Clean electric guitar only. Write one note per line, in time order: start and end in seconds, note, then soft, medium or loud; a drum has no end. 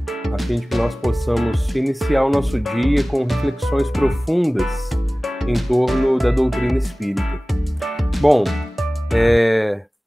0.07 0.22 G3 medium
0.07 0.22 C#4 medium
0.07 0.23 E4 medium
0.07 0.23 A4 loud
0.72 0.87 G3 medium
0.72 0.87 C#4 medium
0.72 0.87 E4 medium
0.72 0.87 A4 loud
1.36 1.51 G3 medium
1.36 1.51 C#4 medium
1.36 1.52 E4 medium
1.36 1.52 A4 loud
1.53 muted clean electric guitar stroke soft
2.01 2.16 G3 medium
2.01 2.16 C#4 medium
2.01 2.16 E4 medium
2.01 2.16 A4 medium
2.65 2.80 F#3 medium
2.65 2.80 B3 medium
2.65 2.81 D4 medium
2.65 2.81 A4 medium
3.30 3.45 F#3 medium
3.30 3.45 B3 medium
3.30 3.45 D4 medium
3.30 3.45 A4 medium
3.94 4.09 F#3 medium
3.94 4.09 B3 medium
3.94 4.10 D4 medium
3.94 4.10 A4 loud
4.12 muted clean electric guitar stroke soft
4.59 4.74 F#3 medium
4.59 4.74 B3 medium
4.59 4.74 D4 loud
4.59 4.74 A4 loud
5.23 5.38 G3 medium
5.23 5.38 C#4 medium
5.23 5.39 E4 loud
5.23 5.39 A4 medium
5.88 6.03 G3 medium
5.88 6.03 C#4 medium
5.88 6.03 E4 medium
5.88 6.03 A4 loud
6.52 6.67 G3 medium
6.52 6.67 C#4 medium
6.52 6.68 E4 medium
6.52 6.68 A4 loud
6.70 muted clean electric guitar stroke soft
7.17 7.32 G3 medium
7.17 7.32 C#4 medium
7.17 7.32 E4 loud
7.17 7.32 A4 medium
7.81 7.96 A3 loud
7.81 7.97 D4 medium
7.81 7.97 F#4 loud
7.81 7.97 A4 loud
8.46 8.61 A3 medium
8.46 8.61 D4 loud
8.46 8.61 F#4 medium
8.46 8.61 A4 medium
9.11 9.25 A3 medium
9.11 9.26 D4 loud
9.11 9.26 F#4 loud
9.11 9.26 A4 medium
9.28 muted clean electric guitar stroke soft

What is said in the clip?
a fim de que nós possamos iniciar o nosso dia com reflexões profundas em torno da doutrina espírita. Bom, é,